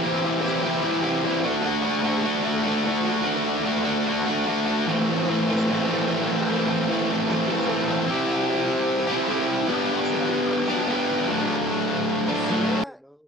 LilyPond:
\new Staff \with { instrumentName = "Distorted electric guitar" } { \time 4/4 \key d \mixolydian \tempo 4 = 149 <e c' e' g'>8 <c' e' g'>8 <e c' e' g'>8 <e c' e' g'>8 <e c' e' g'>8 <e c' e' g'>8 <e c' e' g'>8 <a d' fis'>8 | <a d' fis'>8 <d' fis'>8 <a d' fis'>8 <a d' fis'>8 <a d' fis'>8 <a d' fis'>8 <a d' fis'>8 <d' fis'>8 | <a d' fis'>8 <d' fis'>8 <a d' fis'>8 <a d' fis'>8 <a d' fis'>8 <a d' fis'>8 <a d' fis'>8 <d' fis'>8 | <e a c'>8 <a c'>8 <e a c'>8 <e a c'>8 <e a c'>8 <e a c'>8 <e a c'>8 <a c'>8 |
<e a c'>8 <a c'>8 <e a c'>8 <e a c'>8 <e a c'>8 <e a c'>8 <e a c'>8 <a c'>8 | <c' e' g'>2~ <c' e' g'>8 <c' e' g'>8 <c' e' g'>4 | <b d' g'>2~ <b d' g'>8 <b d' g'>8 <b d' g'>4 | <fis a d'>2~ <fis a d'>8 <fis a d'>8 <fis a d'>4 | }